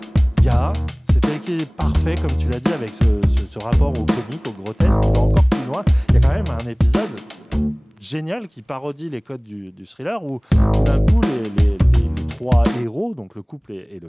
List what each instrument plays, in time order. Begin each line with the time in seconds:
0.02 closed hi-hat
0.16 kick, closed hi-hat
0.37 upright bass B1, kick, closed hi-hat
0.51 upright bass D#2, closed hi-hat
0.75 closed hi-hat
0.88 closed hi-hat
1.09 kick, closed hi-hat
1.22 snare, closed hi-hat
1.46 closed hi-hat
1.59 closed hi-hat
1.81 upright bass D2, closed hi-hat
1.95 upright bass D#2, closed hi-hat
2.17 closed hi-hat
2.29 closed hi-hat
2.52 closed hi-hat
2.66 snare, closed hi-hat
2.88 closed hi-hat
3.01 kick, closed hi-hat
3.23 upright bass C#2, kick, closed hi-hat
3.37 closed hi-hat
3.60 closed hi-hat
3.73 upright bass D#2, kick, closed hi-hat
3.95 closed hi-hat
4.08 snare, closed hi-hat
4.32 closed hi-hat
4.45 closed hi-hat
4.66 closed hi-hat
4.80 upright bass G#1, kick, closed hi-hat
5.02 closed hi-hat
5.15 closed hi-hat
5.37 kick, closed hi-hat
5.52 snare, closed hi-hat
5.74 closed hi-hat
5.87 kick, closed hi-hat
6.09 upright bass B1, kick, closed hi-hat
6.23 upright bass D#2, closed hi-hat
6.46 closed hi-hat
6.60 closed hi-hat
6.81 kick, closed hi-hat
6.94 snare, closed hi-hat
7.17 closed hi-hat
7.30 closed hi-hat
7.52 upright bass D2, closed hi-hat
10.52 upright bass G#1, kick, closed hi-hat
10.74 closed hi-hat
10.86 closed hi-hat
11.08 kick, closed hi-hat
11.23 snare, closed hi-hat
11.45 closed hi-hat
11.58 kick, closed hi-hat
11.80 upright bass B1, kick, closed hi-hat
11.94 upright bass D#2, closed hi-hat
12.17 closed hi-hat
12.31 closed hi-hat
12.52 kick, closed hi-hat
12.65 snare, closed hi-hat